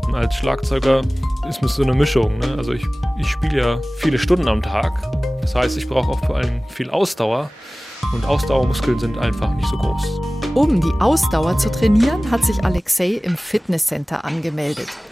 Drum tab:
CC |------------------------------------------------|------------------------------------------------|------------------------------------------------|------------------------------------------------|
HH |x-----x-----x-----o-----x-----x-x-x-x-x-x-------|x-----x-----x-----------x-----x-----x--x--------|x-----x-----x-----o-----x-----x-x-x-x-----------|x-----x-----x-----------x-----x-----x--x--------|
CP |------------------------x-----------------------|------------------------x-----------------------|------------------------x-----------------------|------------------------x-----------------------|
SD |------------------------o--r--------------------|------------r-----------o-----------------------|------------r-----------o-----------------------|------------r-----------o-----------------------|
BD |o-----o-----------o-----------o-----o-----------|o--------o--------o-----------------o-----o-----|o-----o-----------------------o-----o-----------|o--------o--------o-----------------o-----o-----|

CC |------------------------------------------------|x-----------------------------------------------|------------------------------------------------|------------------------------------------------|
HH |------------------------------------------------|x-----x-----x-----------x-----x-----x--x--------|x-----x-----x-----o-----x-----x-x-x-x-----------|x-----x-----x-----------x-----x-----x--x--------|
CP |------------------------------------------------|------------------------x-----------------------|------------------------x-----------------------|------------------------x-----------------------|
SD |o-----------------------------------------------|------------r-----------o-----------------------|------------r-----------o-----------------------|------------r-----------o-----------------------|
BD |o-----------------------------------------------|o--------o--------o-----------------o-----o-----|o-----o-----------------------o-----o-----------|o--------o--------o-----------------o-----o-----|